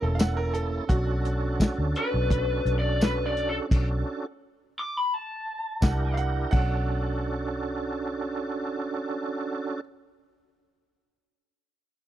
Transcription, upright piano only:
0.03 A4
0.15 F5
0.19 F#5
0.37 A#4
0.54 A4
0.89 F#4
5.82 F#5
6.14 F5 F#5
6.51 F#5

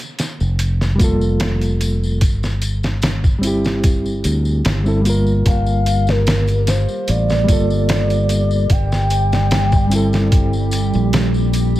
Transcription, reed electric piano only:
0.95 G3 A#3
1.01 F4 A4
3.39 G3 C4
3.44 E4 G4
4.84 G3 C4 E4
4.88 A4
5.01 G3 A#3
5.07 F4 A#4
7.44 G3 A#3
7.50 F4 A4
9.87 G3 C4
9.93 E4 A4

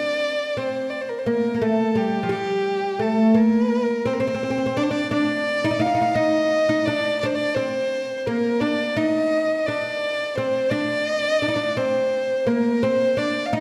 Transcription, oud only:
Already playing: D4
0.57 C4
1.26 A#3
1.54 A#3
1.62 A3
1.95 G3
2.23 F3
2.29 G3
2.99 A3
3.34 A#3
4.05 C4
4.20 C4
4.27 C4
4.34 C4
4.43 C4
4.50 C4
4.58 C4
4.66 C4
4.77 D4
4.91 D4
5.11 D4
5.64 D#4
5.71 D#4
5.79 D#4
5.86 D#4
5.95 D#4
6.01 D#4
6.15 D#4
6.69 D#4
6.87 D4
7.23 D4
7.56 C4
8.27 A#3
8.61 D4
8.97 D#4
9.68 D4
10.37 C4
10.71 D4
11.42 D4
11.48 D#4
11.56 D4
11.77 C4
12.47 A#3
12.83 C4
13.17 D4
13.53 D#4

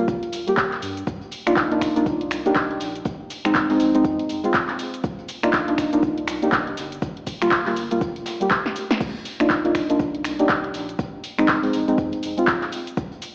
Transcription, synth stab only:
Already playing: G3 A#3
0.00 F4
0.47 G3 A#3 G4
1.46 A#3 D4 D#4 F4
1.71 A#3 D4 D#4 F4
1.96 A#3 D4 D#4 F4
2.45 A#3 D4 D#4 G4
3.45 G#3 C4 D#4
3.69 G#3 C4 D#4
3.94 G#3 C4 D#4
4.43 G#3 C4 F4
5.43 A#3 D4 D#4 F4
5.68 A#3 D4 D#4 F4
5.93 A#3 D4 D#4 F4
6.42 A#3 D4 D#4 G4
7.41 G3 A#3 F4
7.66 G3 A#3 F4
7.91 G3 A#3 F4
8.40 G3 A#3 G4
9.40 A#3 D4 D#4 F4
9.64 A#3 D4 D#4 F4
9.89 A#3 D4 D#4 F4
10.39 A#3 D4 D#4 G4
11.38 G#3 C4 D#4
11.63 G#3 C4 D#4
11.88 G#3 C4 D#4
12.37 G#3 C4 F4

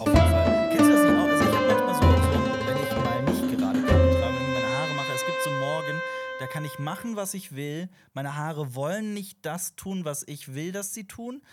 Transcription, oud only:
0.06 D4
0.16 E4
0.79 D4
1.42 C4
1.46 D4
1.53 C4
1.70 B3
2.02 C4
2.10 C4
2.17 C4
2.23 C4
2.32 C4
2.38 C4
2.45 C4
2.53 C4
2.61 C4
2.67 C4
2.76 C4
2.83 C4
2.91 C4
2.99 C4
3.05 C4
3.88 C4

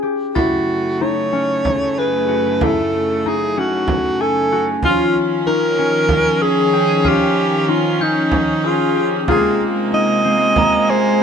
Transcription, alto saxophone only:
0.36 F#4
1.02 C#5
1.99 B4
2.64 A4
3.28 G#4
3.59 F#4
4.22 A4
4.85 F4
5.47 A#4
6.42 G#4
7.08 G4
7.70 F4
8.03 D#4
8.66 F4
9.30 G#4
9.94 D#5
10.90 C5

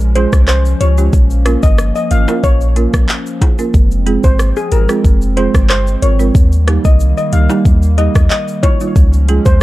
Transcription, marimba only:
0.16 G#3 C#4 F4 G#4
0.81 F4 G4
0.98 G#3 C#4 F4 G4
1.46 A#3 C#4 F4 A#4
2.11 F4 A#4
2.28 A#3 C#4 F4 A#4
2.76 A#3 C#4 F4 A#4
3.41 F4 G#4
3.59 A#3 C#4 F4 A#4
4.06 G#3 C4 F4 G#4
4.72 F4 G4
4.89 G#3 C4 F4 G#4
5.37 G#3 C4 F4 G#4
6.02 F4 A#4
6.19 G#3 C4 F4 A#4
6.67 G3 A#3 D#4 G4
7.33 D#4 G4
7.50 G3 A#3 D#4 G4
7.98 G3 A#3 D#4 G4
8.63 D#4 F4
8.81 G3 A#3 D#4 F4
9.29 G#3 C#4 F4 G#4

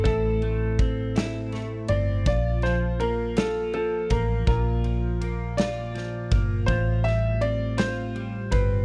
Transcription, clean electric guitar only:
Already playing: A3 C4
0.06 A2 E4
0.43 A3
0.80 C4
1.16 E4
1.53 A3
1.90 C4
2.28 F4
2.64 F3
3.01 A#3
3.37 F4
3.74 F3
4.10 A#3
4.47 A#2 F4
4.84 F3
5.21 A#3
5.59 F4
5.95 F3
6.31 A#3
6.69 A2 F4
7.05 G3
7.41 C4
7.77 F4
8.15 G3
8.51 C4

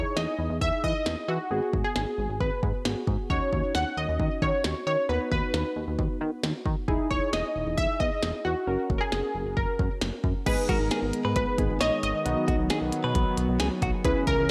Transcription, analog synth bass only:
0.16 E2
0.39 E2
0.50 E2
0.61 E2
0.84 E3
1.06 E2
1.28 E3
1.51 G#1
1.73 G#1
1.96 G#1
2.18 G#1
2.29 G#1
2.41 G#1
2.63 G#2
2.85 G#1
3.07 G#2
3.30 D#2
3.53 D#2
3.75 D#2
3.97 D#2
4.09 D#2
4.20 D#2
4.42 D#3
4.64 D#2
4.87 D#3
5.09 D#2
5.32 D#2
5.54 D#2
5.76 D#2
5.87 D#2
5.99 D#2
6.21 D#3
6.43 D#2
6.66 D#3
6.88 E1
7.11 E1
7.33 E1
7.55 E1
7.67 E1
7.78 E1
8.00 E2
8.22 E1
8.45 E2
8.67 F#1
8.90 F#1
9.12 F#1
9.35 F#1
9.46 F#1
9.57 F#1
9.79 F#2
10.02 F#1
10.24 F#2
10.46 G#1
10.69 G#1
10.80 G#1
11.02 G#1
11.25 G#2
11.36 G#1
11.58 G#1
11.70 G#1
11.81 A#1
12.03 G#1
12.26 B1
12.48 B1
12.59 B1
12.82 B1
13.04 B2
13.15 B1
13.38 B1
13.49 B1
13.60 C#2
13.82 B1
14.05 C#2
14.27 C#2
14.38 C#2

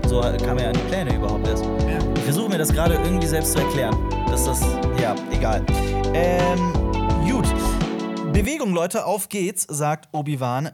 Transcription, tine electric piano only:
0.04 G3 B3 D4 F#4 B4
0.39 G3 B3 D4 F#4 B4
1.09 F#3 A3 C#4 E4 A4
1.43 F#3 A3 C#4 E4 A4
2.84 G3 D4 E4 G4 B4
3.56 G3 D4 E4 F#4 B4
4.26 G3 B3 C4 E4 B4
4.62 G3 B3 C4 E4 B4
5.68 G3 B3 D4 G4 B4
6.04 G3 B3 D4 G4 B4
6.74 F#3 A3 C#4 E4 A4
7.08 F#3 A3 C#4 E4 A4

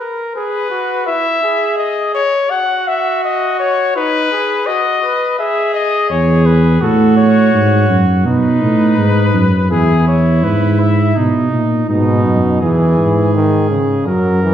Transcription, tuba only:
6.11 E2
6.81 A2
7.54 G#2
7.89 F#2
8.25 B2
8.62 A2
8.98 G#2
9.34 F#2
9.71 E2
10.44 G#2
11.17 B2
11.53 A#2
11.89 G#2
12.25 F#2
12.62 E2
12.98 G#2
14.07 F#2

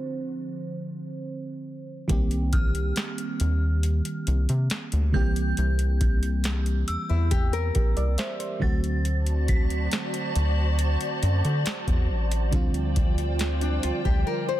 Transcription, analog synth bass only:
2.10 C2
3.41 D#2
4.28 C2
4.49 C3
4.93 D2
5.14 C2
5.58 C2
6.89 E2
7.10 E2
7.76 C2
7.97 C2
8.62 D2
10.36 D2
11.23 F#2
11.45 D3
11.88 E2
12.10 A1
12.53 D2
13.84 D2
14.06 D2

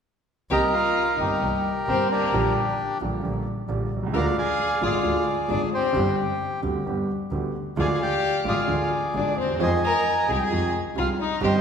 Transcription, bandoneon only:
0.52 A#4 D#5 G5
0.74 A#4 F5
1.18 G4 A#4 D#5
1.88 C5
2.11 D4 G4 A#4
4.16 D5 F5 A#5
4.38 D5 F5 G#5
4.84 G#4 D5 F5
5.52 D5
5.74 G4 C5
7.80 D5 F5 G#5
7.95 G#5
8.02 D5 G5
8.48 G#4 D5 F5
9.17 D5
9.40 C5
9.63 D#5 G#5 C6
9.84 D#5 A#5
10.32 G#5
10.39 G5
10.46 G#5
11.00 F5
11.22 D#5
11.44 C5 D#5 G5

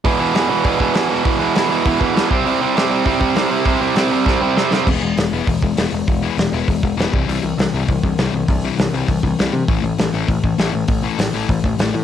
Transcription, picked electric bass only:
4.87 E1
5.03 E1
5.17 E1
5.32 E1
5.47 E1
5.62 E1
5.77 E1
5.92 E1
6.08 E1
6.38 E1
6.52 E1
6.68 E1
6.83 E1
6.98 E1
7.13 C2
7.28 C2
7.43 C2
7.58 C2
7.73 C2
7.89 C2
8.03 C2
8.19 C2
8.33 C2
8.48 C2
8.79 C2
8.93 C2
9.08 C2
9.23 C2
9.39 C2
9.53 C3
9.68 A1
9.82 A1
9.99 A1
10.14 A1
10.28 A1
10.44 A1
10.59 A1
10.74 A1
10.88 A1
11.19 A1
11.34 A1
11.49 A1
11.64 A1
11.79 A1
11.94 A2

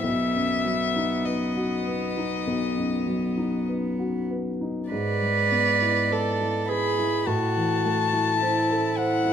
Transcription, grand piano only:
0.03 B1
0.34 F#2
0.65 F#3
0.96 D#4
1.26 B4
1.57 F#4
1.87 B4
2.17 D#4
2.47 B1
2.76 F#2
3.07 F#3
3.37 D#4
3.69 B4
3.99 F#4
4.31 B4
4.61 D#4
4.92 G#2
5.22 G#3
5.51 B3
5.82 E4
6.11 B4
6.40 E4
6.68 B4
6.99 E4
7.27 A2
7.56 E3
7.85 A3
8.13 E4
8.42 C5
8.70 A4
8.98 C5
9.25 E4

